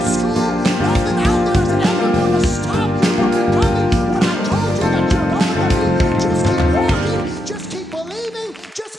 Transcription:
Already playing: grand piano A#3 D4 F4 G4, ambient pad A#3 G4 D5, analog polysynth F4 G4 C5
0.06 fretless electric bass A#1, closed hi-hat
0.35 fretless electric bass A#1, grand piano A#3 D4 F4 G4, closed hi-hat
0.66 snare, clap, closed hi-hat
0.79 fretless electric bass G1, grand piano A#3 D4 F4 G4
0.95 kick, closed hi-hat
1.10 fretless electric bass A#1
1.24 fretless electric bass A#1, grand piano A#3 D4 F4 G4, kick, closed hi-hat
1.55 fretless electric bass G1, kick, closed hi-hat
1.68 grand piano A#3 D4 F4 G4
1.84 snare, clap, closed hi-hat
1.99 grand piano A#3 D4 F4 G4
2.14 fretless electric bass F1, open hi-hat
2.43 fretless electric bass G1, ambient pad G3 F4 A#4 A5, grand piano A#3 D4 F4 G4, analog polysynth F4 G4 A#4, kick, closed hi-hat
2.73 fretless electric bass G1, grand piano A#3 D4 F4 G4, closed hi-hat
3.03 snare, clap, closed hi-hat
3.17 fretless electric bass A#1, grand piano A#3 D4 F4 G4
3.32 closed hi-hat
3.48 fretless electric bass G1
3.62 fretless electric bass G1, grand piano A#3 D4 F4 G4, kick, closed hi-hat
3.92 fretless electric bass A#1, kick, closed hi-hat
4.07 grand piano G4
4.22 grand piano G4 A#4, snare, clap, closed hi-hat
4.37 grand piano A4 C5
4.51 fretless electric bass G1, grand piano G4 A#4, open hi-hat
4.67 grand piano A#4 D5
4.81 fretless electric bass F1, ambient pad F3 C4 D#4 G4, grand piano C4 D#4 F4 A4, analog polysynth F4 A4 C5, closed hi-hat
5.10 fretless electric bass F1, grand piano C4 D#4 F4 A4, kick, closed hi-hat
5.41 snare, clap, closed hi-hat, tambourine
5.55 fretless electric bass G1, grand piano C4 D#4 F4 A4
5.70 kick, closed hi-hat
5.85 fretless electric bass F1
6.00 fretless electric bass F1, grand piano C4 D#4 F4 A4, kick, high tom
6.15 high tom
6.29 fretless electric bass F1
6.44 grand piano C4 D#4 F4 A4, mid tom
6.59 clap, mid tom
6.74 grand piano C4 D#4 F4 A4
6.89 fretless electric bass G1, analog polysynth G3 F4 A#4, grand piano A#3 D4 F4 G4, kick, clap, crash

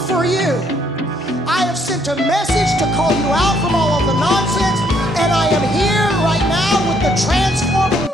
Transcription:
0.09 overdriven electric guitar E2 B2, tonewheel organ E3 D4 F#4 G#4
0.40 overdriven electric guitar E2 B2
0.69 overdriven electric guitar E2 C#3
0.98 overdriven electric guitar E2 C#3
1.28 overdriven electric guitar E2 B2
1.58 overdriven electric guitar E2 B2
1.88 overdriven electric guitar E2 C#3
2.18 overdriven electric guitar E2 C#3, lead electric guitar E5
2.48 fingered electric bass A1, overdriven electric guitar A2 E3, tonewheel organ C#4 G4 B4, lead electric guitar F#5, kick, open hi-hat
2.79 fingered electric bass A1, overdriven electric guitar A2 E3, lead electric guitar G5
3.09 fingered electric bass A1, overdriven electric guitar A2 F#3, snare, open hi-hat
3.39 fingered electric bass A1, overdriven electric guitar A2 F#3, lead electric guitar A5, kick
3.69 fingered electric bass A1, overdriven electric guitar A2 E3, lead electric guitar B5, open hi-hat
3.99 fingered electric bass A1, overdriven electric guitar A2 E3, kick
4.16 snare
4.30 fingered electric bass A1, overdriven electric guitar A2 F#3, snare, open hi-hat
4.60 fingered electric bass A1, overdriven electric guitar A2 F#3, lead electric guitar B5, kick
4.90 fingered electric bass A1, overdriven electric guitar A2 E3, tonewheel organ C#4 G4 B4, lead electric guitar C#6, kick, open hi-hat
5.19 fingered electric bass A1, overdriven electric guitar A2 E3, lead electric guitar G5
5.50 fingered electric bass A1, overdriven electric guitar A2 F#3, snare, open hi-hat
5.80 fingered electric bass A1, overdriven electric guitar A2 F#3, kick
6.10 fingered electric bass A1, overdriven electric guitar A2 E3, lead electric guitar A5, open hi-hat
6.40 fingered electric bass A1, overdriven electric guitar A2 E3, lead electric guitar G5, kick
6.70 fingered electric bass A1, overdriven electric guitar A2 F#3, lead electric guitar G5, snare, open hi-hat
7.00 fingered electric bass A1, overdriven electric guitar A2 F#3, lead electric guitar F#5, kick
7.29 fingered electric bass E1, overdriven electric guitar E2, tonewheel organ D4 F#4 G#4, kick, open hi-hat
7.33 overdriven electric guitar B2, lead electric guitar G#5
7.60 fingered electric bass E1, overdriven electric guitar E2 B2
7.90 fingered electric bass E1, overdriven electric guitar E2 C#3, snare, open hi-hat

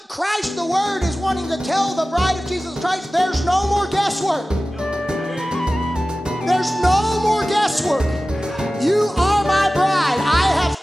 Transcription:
0.43 nylon-string guitar E3 B3 D4 G4, pandeiro, surdo
0.59 pandeiro
0.72 pandeiro
0.85 nylon-string guitar B3 D4 G4, pandeiro
1.01 nylon-string guitar B2, pandeiro, surdo
1.17 pandeiro
1.30 nylon-string guitar B3 D4 G4, pandeiro
1.44 pandeiro
1.59 nylon-string guitar E3, pandeiro, surdo
1.75 nylon-string guitar B3 D4 G4, pandeiro
1.88 pandeiro
2.02 pandeiro
2.17 nylon-string guitar B2 B3 D4 G4, pandeiro, surdo
2.33 pandeiro
2.46 pandeiro
2.60 pandeiro
2.75 nylon-string guitar D#3 A3 C#4 G4, pandeiro, surdo
2.91 pandeiro
3.04 pandeiro
3.18 nylon-string guitar A3 C#4 G4, pandeiro
3.34 nylon-string guitar A#2, pandeiro, surdo
3.49 pandeiro
3.62 nylon-string guitar A3 C#4 G4, pandeiro, surdo
3.76 pandeiro
3.92 nylon-string guitar D#3, pandeiro, surdo
4.08 nylon-string guitar A3 C#4 G4, pandeiro
4.21 pandeiro
4.34 pandeiro
4.50 nylon-string guitar A#2 A3 C#4 G4, pandeiro, surdo
4.65 pandeiro
4.79 nylon-string guitar A3 C#4 G4, flute D5, pandeiro
4.93 pandeiro
5.09 nylon-string guitar E3 B3 D4 G4, pandeiro, shaker, surdo
5.24 pandeiro, shaker
5.37 flute B5, pandeiro, shaker
5.51 nylon-string guitar E3 B3 D4 G4, flute C#6, pandeiro, shaker
5.60 flute B5
5.67 nylon-string guitar B2 E3, pandeiro, shaker, surdo
5.72 flute A#5
5.77 flute B5
5.82 pandeiro, shaker
5.96 nylon-string guitar B3 D4 G4, flute A5, pandeiro, shaker, surdo
6.09 pandeiro, shaker
6.25 nylon-string guitar B2 E3, flute B5, pandeiro, shaker, surdo
6.41 nylon-string guitar B3 D4 G4, flute G5, pandeiro, shaker
6.54 flute A5, pandeiro
6.67 pandeiro, shaker
6.83 nylon-string guitar B2 E3 B3 D4 G4, pandeiro, shaker, surdo
6.99 pandeiro, shaker
7.12 flute A5, pandeiro, shaker
7.25 flute F5 G5, pandeiro, shaker
7.42 nylon-string guitar D#3 A3 C#4 G4, pandeiro, shaker, surdo
7.57 pandeiro, shaker
7.70 flute D#5, pandeiro
7.84 nylon-string guitar D#3 A3 C#4 G4, pandeiro, shaker
8.00 nylon-string guitar A#2 D#3, pandeiro, shaker, surdo
8.15 pandeiro, shaker
8.28 nylon-string guitar A3 C#4 G4, flute C#5, pandeiro, surdo
8.43 pandeiro, shaker
8.59 nylon-string guitar A#2 D#3 A3 C#4 G4, pandeiro, shaker, surdo
8.74 nylon-string guitar A3 C#4 G4, pandeiro, shaker
8.87 pandeiro
9.01 pandeiro, shaker
9.16 nylon-string guitar A#2 D#3 A3 C#4 G4, pandeiro, shaker, surdo
9.32 pandeiro, shaker
9.44 flute D5, pandeiro
9.59 pandeiro, shaker
9.74 nylon-string guitar D3 A3 C#4 F#4, pandeiro, shaker, surdo
9.90 pandeiro, shaker
10.02 flute B5, pandeiro, shaker
10.17 nylon-string guitar D3 A3 C#4 F#4, pandeiro, shaker
10.32 nylon-string guitar A2 D3, pandeiro, shaker, surdo
10.49 pandeiro, shaker
10.61 nylon-string guitar A3 C#4 F#4, flute A5, pandeiro, surdo

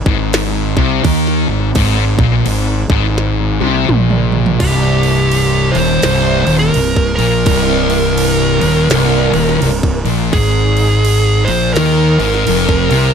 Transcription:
0.06 fingered electric bass G#1, distorted electric guitar G#2, kick
0.33 snare, crash
0.77 fingered electric bass C2, distorted electric guitar C3, kick
1.04 fingered electric bass D#2, distorted electric guitar D#3, kick, crash
1.27 snare
1.48 fingered electric bass G#1, distorted electric guitar G#2
1.75 fingered electric bass G#1, distorted electric guitar G#2, kick, crash
2.19 fingered electric bass A#1, distorted electric guitar A#2, kick
2.46 fingered electric bass G#1, distorted electric guitar G#2, crash
2.90 fingered electric bass G#1, distorted electric guitar G#2, kick
3.18 snare
3.61 fingered electric bass C2, distorted electric guitar C3, high tom
3.89 fingered electric bass A#1, distorted electric guitar A#2, mid tom
4.10 mid tom
4.32 floor tom
4.46 floor tom
4.60 fingered electric bass C1, distorted electric guitar C2, lead electric guitar G4, kick, crash
5.03 crash
5.31 crash
5.71 fingered electric bass D#1, lead electric guitar C5, crash
5.76 distorted electric guitar D#2
6.02 fingered electric bass C1, distorted electric guitar C2, snare, crash
6.46 fingered electric bass D#1, distorted electric guitar D#2, crash
6.59 lead electric guitar A#4
6.74 fingered electric bass C1, distorted electric guitar C2, crash
6.96 kick
7.16 fingered electric bass A#1, distorted electric guitar A#2, lead electric guitar A#4, crash
7.46 fingered electric bass C1, distorted electric guitar C2, kick, crash
7.90 crash
8.18 crash
8.61 fingered electric bass D#1, distorted electric guitar D#2, crash
8.90 fingered electric bass C1, distorted electric guitar C2, snare, crash
9.33 fingered electric bass D#1, distorted electric guitar D#2, crash
9.49 snare
9.62 fingered electric bass C1, distorted electric guitar C2, crash
9.83 kick
10.05 fingered electric bass A#1, distorted electric guitar A#2, crash
10.33 fingered electric bass G#1, distorted electric guitar G#2, lead electric guitar G#4, kick, crash
10.77 crash
11.05 crash
11.45 fingered electric bass A#1, distorted electric guitar A#2, lead electric guitar C5, crash
11.73 fingered electric bass D#2, distorted electric guitar D#3, lead electric guitar A#4, snare, crash
12.19 fingered electric bass G#1, distorted electric guitar G#2, crash
12.34 snare
12.47 fingered electric bass F1, distorted electric guitar F2, crash
12.69 kick
12.90 fingered electric bass C2, distorted electric guitar C3, crash

